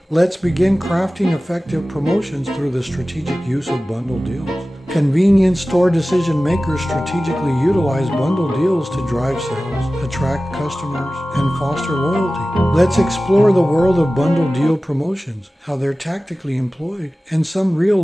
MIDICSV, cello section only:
0, 0, Header, 1, 2, 480
1, 0, Start_track
1, 0, Key_signature, -4, "minor"
1, 0, Tempo, 404585
1, 511, Time_signature, 3, 2, 24, 8
1, 15386, Tempo, 412655
1, 17412, End_track
2, 0, Start_track
2, 0, Title_t, "Cello section"
2, 0, Program_c, 0, 48
2, 516, Note_on_c, 0, 41, 36
2, 918, Note_off_c, 0, 41, 0
2, 1964, Note_on_c, 0, 36, 44
2, 2362, Note_off_c, 0, 36, 0
2, 3401, Note_on_c, 0, 41, 46
2, 3794, Note_off_c, 0, 41, 0
2, 4833, Note_on_c, 0, 36, 45
2, 5228, Note_off_c, 0, 36, 0
2, 6287, Note_on_c, 0, 41, 44
2, 6663, Note_off_c, 0, 41, 0
2, 7722, Note_on_c, 0, 41, 52
2, 8095, Note_off_c, 0, 41, 0
2, 9149, Note_on_c, 0, 44, 53
2, 9522, Note_off_c, 0, 44, 0
2, 10596, Note_on_c, 0, 48, 45
2, 10970, Note_off_c, 0, 48, 0
2, 11559, Note_on_c, 0, 48, 43
2, 11935, Note_off_c, 0, 48, 0
2, 12035, Note_on_c, 0, 41, 46
2, 12415, Note_off_c, 0, 41, 0
2, 13480, Note_on_c, 0, 41, 55
2, 13856, Note_off_c, 0, 41, 0
2, 14908, Note_on_c, 0, 41, 59
2, 15284, Note_off_c, 0, 41, 0
2, 15385, Note_on_c, 0, 46, 53
2, 15758, Note_off_c, 0, 46, 0
2, 15856, Note_on_c, 0, 48, 51
2, 16235, Note_off_c, 0, 48, 0
2, 16348, Note_on_c, 0, 41, 42
2, 16726, Note_off_c, 0, 41, 0
2, 17412, End_track
0, 0, End_of_file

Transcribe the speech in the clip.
Let's begin crafting effective promotions through the strategic use of bundle deals. Convenience store decision makers strategically utilize bundle deals to drive sales, attract customers, and foster loyalty. Let's explore the world of bundle deal promotions, how they're tactically employed, and some real